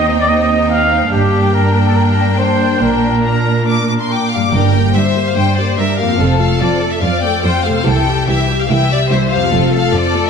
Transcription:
Already playing: cello section D#2, viola section C4, violin section D#4 G5
0.07 trumpet section D#5
0.18 trumpet section D5
0.28 trumpet section D#5
0.70 trumpet section F5
1.11 double bass section G1, cello section G2, viola section A#3, violin section D4 G5, trumpet section G4
1.53 trumpet section A#4
1.74 trumpet section A#4
1.86 trumpet section A4
1.95 trumpet section A#4
2.38 trumpet section C5
2.81 double bass section A#1, cello section A#2, trumpet section A#4
3.24 violin section A#5
3.67 violin section D6
3.88 violin section D6
3.99 violin section C6
4.10 violin section G5 D6
4.31 violin section F5
4.36 harp G2
4.40 harp A#3
4.44 harp D4
4.49 harp G4, violin section G5
4.53 double bass section G1, cello section G2, timpani G2, viola section G3 D4, violin section A#4
4.75 viola section A#3 G4
4.95 cello section G2, viola section G3 D4, violin section C5 E5
5.16 viola section A#3 G4
5.28 violin section F5
5.37 cello section G2, viola section G3 D4, violin section G5
5.57 viola section A#3 G4, violin section D5
5.78 cello section G2, viola section G3 D4, violin section A#4 E5
5.99 harp F2, viola section A#3 G4, violin section F5
6.07 harp C4
6.12 harp F4
6.16 viola section C4 F4, harp A4, violin section A4
6.20 double bass section F1, cello section F2
6.39 viola section A3 A4, violin section F5
6.60 cello section F2, viola section C4 F4, violin section D5
6.82 viola section A3 A4
6.91 violin section E5
7.00 cello section F2, viola section C4 F4, violin section D5 F5
7.22 viola section A3 A4, violin section G5
7.42 cello section F2, viola section C4 F4, violin section C5 G5
7.63 viola section A3 A4, violin section F5
7.69 harp C3
7.74 harp C4
7.79 harp E4
7.83 double bass section C2, viola section E3 E4, harp G4, violin section A4 G5
7.87 cello section C2
8.06 viola section G3 G4
8.28 cello section C2, viola section E3 E4, violin section G4 E5
8.50 viola section G3 G4
8.61 violin section F5
8.69 cello section C2, viola section E3 E4, violin section E5 G5
8.91 viola section G3 G4, violin section D5
9.11 cello section C2, viola section E3 E4, violin section C5 E5
9.31 harp F2, viola section G3 G4, violin section F5
9.40 harp C4
9.44 harp F4
9.49 double bass section F1, cello section F2, viola section F4, harp A4, violin section A4
9.53 viola section C4
9.73 viola section A3 A4, violin section F5
9.94 cello section F2, viola section C4 F4, violin section D5
10.15 viola section A3 A4
10.26 violin section E5

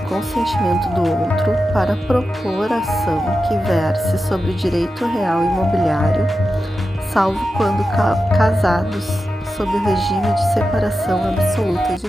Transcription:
Already playing: tanpura D#2 G#2
0.00 tanpura D#3, tabla ke
0.13 tabla na
0.34 bansuri A#5
0.53 bansuri G#5, tabla na, tabla ge
0.57 tanpura D#2
0.73 tabla ge
0.91 bansuri F5, tabla tin, tabla ge
1.11 tanpura G#2, tabla na
1.30 bansuri D#5, tabla na, tabla ge
1.70 tanpura D#3, tabla tin, tabla ge
2.09 tabla tin, tabla ge
2.29 tanpura D#3, tabla na
2.48 tabla na
2.68 bansuri A#5
2.87 tanpura D#2, bansuri G#5, tabla na, tabla ge
3.08 tabla te
3.26 bansuri F5, tabla na, tabla ge
3.45 tanpura G#2, tabla te
3.64 tanpura G#2, bansuri D#5, tabla na, tabla ge
4.04 tabla tin, tabla ge
4.23 tanpura D#3, tabla na
4.43 tabla tin, tabla ge
4.63 tabla na
4.72 tabla ke
4.81 tanpura D#3, tabla na
5.02 bansuri A#5
5.16 bansuri A#5
5.21 bansuri G#5, tabla te
5.32 tabla te
5.37 tanpura D#2
5.42 tabla ke
5.52 tabla te
5.59 bansuri F5, tabla tin, tabla ge
5.81 tabla na
5.95 tanpura G#2
6.00 bansuri D#5, tabla na, tabla ge
6.39 tabla tin, tabla ge
6.53 tanpura D#3
6.78 tabla tin, tabla ge
6.98 tabla na
7.09 tanpura D#3
7.17 tabla te
7.35 bansuri A#5, tabla te
7.54 bansuri G#5, tabla na, tabla ge
7.65 tanpura D#2
7.74 tabla ge
7.93 bansuri F5, tabla na, tabla ge
8.12 tabla ge
8.22 tanpura G#2
8.31 bansuri D#5, tabla na, tabla ge
8.69 tabla tin, tabla ge
8.79 tanpura D#3
8.89 tabla na
9.08 tabla tin, tabla ge
9.28 tabla na
9.34 tanpura D#3
9.47 tabla na
9.66 bansuri A#5
9.85 bansuri G#5, tabla na, tabla ge
9.90 tanpura D#2
10.04 tabla te
10.23 bansuri F5, tabla na, tabla ge
10.42 tanpura G#2, tabla ge
10.61 bansuri D#5, tabla na, tabla ge
10.99 bansuri F#5, tabla na
11.03 tanpura D#3
11.18 bansuri F5, tabla te
11.37 bansuri D#5, tabla na, tabla ge
11.58 tanpura D#3
11.75 bansuri F#5, tabla na

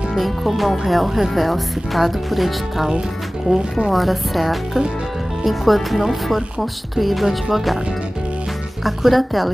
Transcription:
Already playing: fingered electric bass A1, clean electric guitar E4, transistor combo organ G4
0.03 accordion C#4 E4 A4, high conga, short guiro
0.18 clean electric guitar G4, transistor combo organ B4, high conga, short guiro
0.32 fingered electric bass E2, high conga, long guiro
0.48 clean electric guitar E4, transistor combo organ A4
0.62 fingered electric bass C#2, accordion C#4 E4 A4, high conga, short guiro
0.78 clean electric guitar E4, transistor combo organ G4, short guiro
0.93 fingered electric bass A1, high conga, long guiro
1.22 accordion C#4 E4 A4, high conga, short guiro
1.38 short guiro
1.53 fingered electric bass E2, high conga, long guiro
1.83 fingered electric bass A1, accordion C#4 E4 A4, high conga, low conga, short guiro
1.99 short guiro
2.14 fingered electric bass D2, clean electric guitar D4, transistor combo organ F#4, cowbell, high conga, long guiro
2.30 clean electric guitar D4, transistor combo organ F#4
2.44 accordion D4 F#4 A4, clean electric guitar D4, transistor combo organ G4, cowbell, high conga, short guiro
2.58 clean electric guitar F#4, transistor combo organ A4, high conga, short guiro
2.73 fingered electric bass A1, clean electric guitar F#4, transistor combo organ A4, cowbell, high conga, long guiro
2.88 clean electric guitar D4, transistor combo organ F#4
3.03 fingered electric bass F#2, accordion D4 F#4 A4, clean electric guitar D4, transistor combo organ F#4, cowbell, high conga, short guiro
3.19 clean electric guitar C#4, transistor combo organ E4, short guiro
3.34 fingered electric bass D2, clean electric guitar D4, transistor combo organ F#4, cowbell, high conga, long guiro
3.64 accordion D4 F#4 B4, cowbell, high conga, short guiro
3.79 high conga, short guiro
3.94 fingered electric bass A1, cowbell, high conga, long guiro
4.10 high conga
4.24 fingered electric bass F#2, accordion D4 F#4 B4, cowbell, high conga, low conga, short guiro
4.40 low conga, short guiro
4.55 fingered electric bass A1, clean electric guitar C#4, transistor combo organ F#4, cowbell, high conga, long guiro
4.70 clean electric guitar E4, transistor combo organ G4
4.85 accordion C#4 E4 A4, clean electric guitar E4, transistor combo organ A4, cowbell, high conga, short guiro
4.99 clean electric guitar G4, transistor combo organ B4, short guiro
5.15 fingered electric bass E2, cowbell, high conga, long guiro
5.29 clean electric guitar E4, transistor combo organ A4
5.45 fingered electric bass C#2, accordion C#4 E4 A4, cowbell, high conga, low timbale, short guiro
5.59 clean electric guitar E4, transistor combo organ G4, short guiro
5.75 fingered electric bass A1, transistor combo organ E4 G4 A4, accordion E4 G4 A4, clean electric guitar E4 G4 A4, high conga, high timbale, long guiro
5.89 fingered electric bass A1, transistor combo organ E4 G4 A4, accordion E4 G4 A4, clean electric guitar E4 G4 A4, high conga, high timbale, long guiro
6.05 fingered electric bass A1, transistor combo organ E4 G4 A4, accordion E4 G4 A4, clean electric guitar E4 G4 A4, high conga, high timbale, long guiro
6.19 fingered electric bass A1, transistor combo organ E4 G4 A4, accordion E4 G4 A4, clean electric guitar E4 G4 A4, high conga, high timbale
6.95 fingered electric bass D2, clean electric guitar D4, transistor combo organ F#4, cowbell, long guiro
7.10 clean electric guitar D4, transistor combo organ F#4
7.25 accordion D4 F#4 A4, cowbell, high conga, short guiro
7.40 clean electric guitar F#4, transistor combo organ A4, short guiro
7.54 fingered electric bass A1, clean electric guitar F#4, transistor combo organ A4, cowbell, long guiro
7.69 clean electric guitar D4, transistor combo organ F#4
7.85 fingered electric bass F#2, clean electric guitar D4, accordion D4 F#4 A4, transistor combo organ F#4, cowbell, high conga, low timbale, short guiro
8.00 clean electric guitar C#4, transistor combo organ E4, short guiro
8.15 fingered electric bass D2, clean electric guitar D4, transistor combo organ F#4, cowbell, long guiro
8.46 accordion D4 F#4 A4, cowbell, high conga, short guiro
8.62 short guiro
8.76 fingered electric bass A1, cowbell, long guiro
9.06 fingered electric bass B1, accordion D4 F#4 A4, cowbell, high conga, low conga, low timbale, short guiro

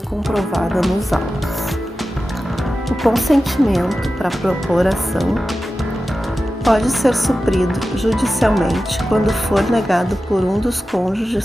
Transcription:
0.25 slap bass F#1, tine electric piano A3 C#4 E4 G#4, muted clean electric guitar stroke, kick, closed hi-hat, muted conga
0.41 clean electric guitar A3 E4 G#4
0.55 clean electric guitar A3 E4 G#4, kick, closed hi-hat, muted conga
0.70 slap bass A1, muted clean electric guitar stroke
0.84 muted clean electric guitar stroke, snare, clap, closed hi-hat, high conga
1.00 muted clean electric guitar stroke
1.13 slap bass F#1, clean electric guitar A3 E4 G#4, kick, closed hi-hat
1.29 muted clean electric guitar stroke, low conga
1.42 slap bass A1, muted clean electric guitar stroke, kick, closed hi-hat, muted conga
1.57 clean electric guitar A3 E4 G#4, closed hi-hat
1.71 clean electric guitar A3 E4 A4, kick, closed hi-hat, muted conga
1.87 muted clean electric guitar stroke
2.00 muted clean electric guitar stroke, snare, clap, closed hi-hat, high conga
2.16 slap bass F#1, muted clean electric guitar stroke, high conga
2.29 slap bass B1, closed hi-hat
2.45 slap bass A#1, muted clean electric guitar stroke
2.58 slap bass A1, tine electric piano B3 C4 E4 G4, muted clean electric guitar stroke, kick, closed hi-hat, muted conga
2.74 clean electric guitar C4 G4 B4
2.87 clean electric guitar C4 G4 B4, kick, closed hi-hat, muted conga
3.03 slap bass B1, muted clean electric guitar stroke
3.16 muted clean electric guitar stroke, snare, clap, closed hi-hat, high conga
3.32 muted clean electric guitar stroke
3.46 slap bass C2, clean electric guitar C4 G4 C5, kick, closed hi-hat
3.61 muted clean electric guitar stroke, low conga
3.75 slap bass A1, muted clean electric guitar stroke, kick, closed hi-hat, muted conga
3.90 clean electric guitar C4 G4 B4, closed hi-hat
4.04 clean electric guitar C4 G4 B4, kick, closed hi-hat, muted conga, low conga
4.20 muted clean electric guitar stroke
4.33 slap bass G1, muted clean electric guitar stroke, snare, clap, closed hi-hat, high conga
4.49 clean electric guitar C4 G4 B4, high conga
4.62 slap bass G1, muted clean electric guitar stroke, closed hi-hat
4.79 muted clean electric guitar stroke
4.91 slap bass F#1, tine electric piano A3 C#4 E4 G#4, muted clean electric guitar stroke, kick, closed hi-hat, muted conga
5.07 clean electric guitar A3 E4 G#4
5.21 clean electric guitar A3 E4 G#4, kick, closed hi-hat, muted conga
5.36 slap bass A1, muted clean electric guitar stroke
5.50 muted clean electric guitar stroke, snare, clap, closed hi-hat, high conga
5.66 muted clean electric guitar stroke
5.79 slap bass F#1, clean electric guitar A3 E4 G#4, kick, closed hi-hat
5.95 muted clean electric guitar stroke, low conga
6.08 slap bass A1, muted clean electric guitar stroke, kick, closed hi-hat, muted conga
6.23 clean electric guitar A3 E4 G#4, closed hi-hat
6.37 clean electric guitar A3 E4 A4, tine electric piano A3 C#4 E4 G4, kick, closed hi-hat, muted conga
6.45 tine electric piano G#4
6.52 muted clean electric guitar stroke
6.66 muted clean electric guitar stroke, snare, clap, closed hi-hat, high conga
6.81 slap bass F#1, muted clean electric guitar stroke, high conga
6.96 slap bass B1, closed hi-hat
7.11 slap bass A#1, muted clean electric guitar stroke
7.23 slap bass A1, tine electric piano B3 C4 E4 G4, muted clean electric guitar stroke, kick, closed hi-hat, muted conga
7.40 clean electric guitar C4 G4 B4
7.53 clean electric guitar C4 G4 B4, kick, closed hi-hat, muted conga
7.69 slap bass B1, muted clean electric guitar stroke
7.82 muted clean electric guitar stroke, snare, clap, closed hi-hat, high conga
7.98 muted clean electric guitar stroke
8.12 slap bass C2, clean electric guitar C4 G4 C5, tine electric piano B5, kick, closed hi-hat
8.27 tine electric piano A5, muted clean electric guitar stroke, low conga
8.41 slap bass A1, tine electric piano A5, muted clean electric guitar stroke, kick, closed hi-hat, muted conga
8.56 clean electric guitar C4 G4 B4, tine electric piano G5, closed hi-hat
8.70 clean electric guitar C4 G4 B4, kick, closed hi-hat, low conga
8.85 tine electric piano E5, muted clean electric guitar stroke, closed hi-hat
8.99 slap bass G1, tine electric piano F#5, muted clean electric guitar stroke, snare, closed hi-hat, high conga
9.14 clean electric guitar C4 G4 B4, tine electric piano E4 C5 E5, high conga
9.28 slap bass G1, tine electric piano G4 E5, muted clean electric guitar stroke, mid tom, open hi-hat
9.44 tine electric piano D4 B4, muted clean electric guitar stroke, floor tom
9.57 slap bass F#1, clean electric guitar A3 E4 G#4, tine electric piano A3 C#4 E4 G#4, kick, clap, muted conga

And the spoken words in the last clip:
comprovada nos autos. O consentimento para propor ação pode ser suprido judicialmente quando for negado por um dos cônjuges